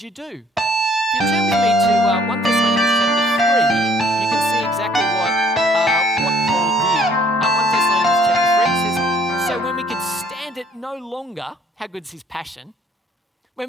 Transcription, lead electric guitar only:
0.58 1.20 A5 medium
1.20 1.52 G5 medium
1.52 2.10 F5 soft
2.45 2.74 D5 soft
2.77 3.35 D5 soft
3.39 3.71 F5 medium
3.70 4.00 G5 medium
4.01 4.59 A5 medium
4.95 5.53 G5 soft
5.57 5.88 E5 soft
5.87 6.18 G5 medium
6.18 6.48 A5 medium
6.49 7.07 A#5 medium
7.43 8.01 A5 medium
8.04 8.33 F5 medium
8.35 8.67 F5 medium
8.65 8.96 G5 medium
8.97 9.55 G5 soft
9.90 10.79 A5 medium

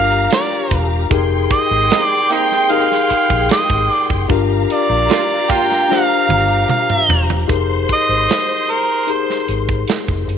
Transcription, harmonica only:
0.00 0.32 F5 loud
0.34 0.88 D5 medium
1.52 2.04 D#5 loud
2.04 2.32 D5 loud
2.31 2.72 G5 loud
2.71 3.50 F5 loud
3.52 3.91 D#5 medium
3.91 4.07 D5 medium
4.72 5.53 D5 loud
5.51 5.92 G5 loud
5.91 6.69 F5 loud
6.70 7.25 F5 medium
7.92 8.72 D#5 loud
8.70 9.12 A#4 medium
9.11 9.49 C5 medium

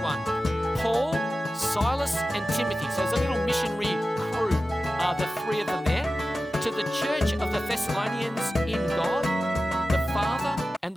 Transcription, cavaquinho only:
0.00 0.10 C#5 medium
0.00 0.11 E5 medium
0.00 0.11 G#5 medium
0.11 0.26 A4 soft
0.11 0.27 C#5 medium
0.11 0.27 E5 medium
0.11 0.27 G#5 medium
0.27 0.37 A4 medium
0.27 0.37 C#5 medium
0.27 0.38 E5 medium
0.27 0.38 G#5 medium
0.64 0.78 C#5 soft
0.64 0.79 E5 soft
0.64 0.79 G#5 soft
0.79 0.95 A4 medium
0.79 0.95 C#5 medium
0.79 0.95 E5 medium
0.79 0.93 G#5 medium
0.95 1.12 C#5 soft
0.95 1.12 E5 soft
0.95 1.11 G#5 soft
1.13 1.29 A4 medium
1.13 1.29 C#5 medium
1.13 1.29 E5 medium
1.13 1.30 G#5 medium
1.31 1.46 C#5 soft
1.31 1.46 E5 soft
1.31 1.46 G#5 soft
1.46 1.61 A4 soft
1.46 1.61 C#5 soft
1.46 1.61 E5 soft
1.46 1.62 G#5 medium
1.62 1.72 A4 medium
1.62 1.72 C#5 medium
1.62 1.72 E5 medium
1.62 1.73 G#5 medium
1.99 2.15 C#5 soft
1.99 2.14 E5 soft
1.99 2.14 G#5 soft
2.15 2.47 A4 medium
2.15 2.48 C#5 medium
2.15 2.48 E5 medium
2.15 2.48 G#5 medium
2.50 2.82 A4 medium
2.50 2.82 E5 medium
2.50 2.83 G#5 medium
2.83 2.97 A4 soft
2.83 2.97 C#5 soft
2.83 2.97 E5 medium
2.83 2.97 G#5 medium
2.98 3.08 A4 medium
2.98 3.08 C#5 medium
2.98 3.08 E5 medium
2.98 3.08 G#5 medium
3.34 3.48 C#5 soft
3.34 3.49 E5 soft
3.34 3.49 G#5 soft
3.49 3.65 A4 medium
3.49 3.65 C#5 medium
3.49 3.64 E5 medium
3.49 3.64 G#5 medium
3.65 3.82 C#5 soft
3.65 3.82 E5 soft
3.65 3.82 G#5 soft
3.83 3.99 A4 medium
3.83 4.00 C#5 medium
3.83 4.00 E5 medium
3.83 4.00 G#5 medium
4.03 4.16 C#5 soft
4.03 4.17 E5 soft
4.03 4.17 G#5 soft
4.17 4.32 A4 soft
4.17 4.33 C#5 soft
4.17 4.33 E5 soft
4.17 4.33 G#5 soft
4.33 4.43 A4 medium
4.33 4.43 C#5 medium
4.33 4.43 E5 medium
4.33 4.43 G#5 medium
4.71 4.85 C#5 soft
4.71 4.85 E5 soft
4.71 4.85 G#5 soft
4.86 5.18 A4 medium
4.86 5.18 C#5 medium
4.86 5.18 E5 medium
4.86 5.19 G#5 medium
5.20 5.50 F#4 medium
5.20 5.51 A4 medium
5.20 5.52 C#5 medium
5.20 5.52 D5 medium
5.52 5.67 F#4 medium
5.52 5.67 A4 medium
5.52 5.68 C#5 medium
5.52 5.68 D5 medium
5.68 5.78 F#4 medium
5.68 5.78 A4 medium
5.68 5.78 C#5 medium
5.68 5.78 D5 medium
6.04 6.18 A4 soft
6.04 6.19 C#5 soft
6.04 6.19 D5 medium
6.19 6.35 F#4 medium
6.19 6.35 A4 medium
6.19 6.34 C#5 medium
6.19 6.33 D5 medium
6.34 6.52 A4 soft
6.34 6.52 C#5 soft
6.34 6.51 D5 medium
6.53 6.69 F#4 medium
6.53 6.69 A4 medium
6.53 6.69 C#5 medium
6.53 6.70 D5 medium
6.72 6.86 A4 soft
6.72 6.86 C#5 soft
6.72 6.87 D5 soft
6.86 7.01 F#4 soft
6.86 7.01 A4 soft
6.86 7.02 C#5 soft
6.86 7.02 D5 medium
7.02 7.12 F#4 medium
7.02 7.12 A4 medium
7.02 7.13 C#5 medium
7.02 7.13 D5 medium
7.39 7.55 A4 soft
7.39 7.53 C#5 soft
7.39 7.54 D5 soft
7.53 7.86 F#4 medium
7.53 7.87 C#5 medium
7.53 7.87 D5 medium
7.89 8.21 G4 medium
7.89 8.21 B4 medium
7.89 8.21 C#5 medium
7.89 8.22 E5 medium
8.22 8.37 G4 soft
8.22 8.37 B4 soft
8.22 8.38 C#5 medium
8.22 8.38 E5 medium
8.38 8.47 G4 medium
8.38 8.48 B4 medium
8.38 8.48 C#5 medium
8.38 8.48 E5 medium
8.74 8.89 B4 soft
8.74 8.89 C#5 soft
8.74 8.89 E5 soft
8.90 9.05 G4 medium
8.90 9.05 B4 medium
8.90 9.05 C#5 medium
8.90 9.05 E5 medium
9.06 9.22 B4 soft
9.06 9.22 C#5 soft
9.06 9.21 E5 medium
9.24 9.39 F#4 medium
9.24 9.40 A#4 medium
9.24 9.40 C#5 medium
9.24 9.40 E5 medium
9.42 9.56 A#4 soft
9.42 9.56 C#5 soft
9.42 9.57 E5 medium
9.57 9.71 F#4 soft
9.57 9.71 A#4 soft
9.57 9.71 C#5 medium
9.57 9.72 E5 medium
9.72 9.82 F#4 medium
9.72 9.82 A#4 medium
9.72 9.82 C#5 medium
9.72 9.82 E5 medium
10.08 10.23 A#4 soft
10.08 10.23 C#5 soft
10.08 10.23 E5 soft
10.23 10.56 F#4 medium
10.23 10.56 A#4 medium
10.23 10.56 C#5 medium
10.23 10.57 E5 medium
10.58 10.77 D4 medium
10.58 10.77 A4 medium
10.58 10.77 B4 medium
10.58 10.77 D5 medium

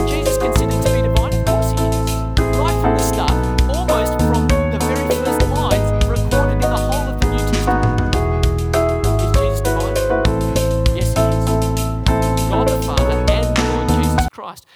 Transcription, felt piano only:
0.00 0.27 C#5 medium
0.26 0.84 C5 medium
0.85 1.48 C5 medium
1.47 2.64 E5 medium
3.88 4.45 D#5 medium
4.50 5.12 C#5 medium
5.10 5.40 B4 medium
5.41 5.69 B4 medium
5.71 6.33 D#5 medium
6.33 6.60 C#5 medium
6.63 7.79 D#5 medium
8.74 9.36 E5 medium
9.35 9.97 C#5 medium
9.96 10.52 C5 medium
10.56 11.12 C5 medium
11.16 12.33 E5 medium
12.67 12.73 C5 medium
12.97 13.29 C#5 medium
13.28 14.15 D#5 medium
14.18 14.28 F#5 medium

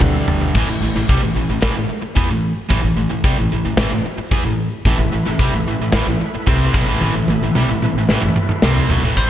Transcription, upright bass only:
0.01 0.20 D2 medium
0.29 0.47 G1 medium
0.55 0.67 A1 medium
0.67 0.80 A1 medium
0.81 0.94 A1 medium
0.95 1.08 A1 medium
1.09 1.22 C2 medium
1.22 1.34 A1 medium
1.35 1.48 A1 medium
1.48 1.62 A1 medium
1.62 1.75 A1 medium
1.75 1.89 A1 medium
1.89 muted upright bass stroke soft
2.02 muted upright bass stroke soft
2.16 2.28 E2 medium
2.28 2.55 A1 medium
2.71 2.82 A1 medium
2.83 2.96 A1 medium
2.97 3.10 A1 medium
3.11 3.24 A1 medium
3.24 3.37 C2 medium
3.38 3.51 A1 medium
3.52 3.64 A1 medium
3.65 3.77 A1 medium
3.77 3.90 A1 medium
3.91 4.04 A1 medium
4.04 muted upright bass stroke soft
4.18 muted upright bass stroke soft
4.32 4.43 E2 loud
4.44 4.70 A1 medium
4.85 4.98 A1 loud
4.98 5.12 A1 medium
5.13 5.26 A1 medium
5.26 5.39 A1 medium
5.39 5.52 C2 medium
5.53 5.64 A1 medium
5.65 5.78 A1 medium
5.80 5.93 A1 medium
5.93 6.06 A1 medium
6.06 6.20 A1 medium
6.21 muted upright bass stroke soft
6.34 muted upright bass stroke soft
6.47 6.73 C2 loud
6.75 6.87 B1 loud
6.87 7.00 A1 medium
7.01 7.14 A1 loud
7.15 7.26 A1 medium
7.27 7.40 A1 medium
7.41 7.54 A1 medium
7.56 7.68 C2 medium
7.68 7.79 A1 medium
7.80 7.93 A1 medium
7.94 8.07 A1 medium
8.09 8.21 A1 medium
8.22 8.35 A1 medium
8.36 muted upright bass stroke soft
8.48 muted upright bass stroke soft
8.62 8.88 C2 loud
8.90 9.02 B1 medium
9.02 9.15 A1 medium
9.17 9.29 A1 medium

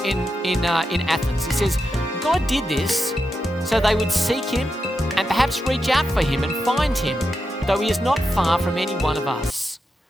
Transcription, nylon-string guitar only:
0.00 0.11 G4 medium
0.12 1.19 G#4 medium
2.90 3.44 A#4 medium
3.45 3.73 C5 loud
3.73 4.24 D#5 medium
4.57 4.84 C#5 loud
4.84 5.12 C5 medium
5.12 5.40 C#5 medium
5.40 5.48 A#4 medium
5.68 6.22 A#4 medium
6.23 6.74 A#4 medium
6.80 7.05 C5 loud
7.07 7.62 C5 loud
7.63 7.88 F5 loud
7.91 8.46 D#5 loud
8.46 9.03 C5 loud
9.02 9.50 G#4 medium

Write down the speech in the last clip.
in, in, uh, in Athens. He says, God did this so they would seek him and perhaps reach out for him and find him, though he is not far from any one of us.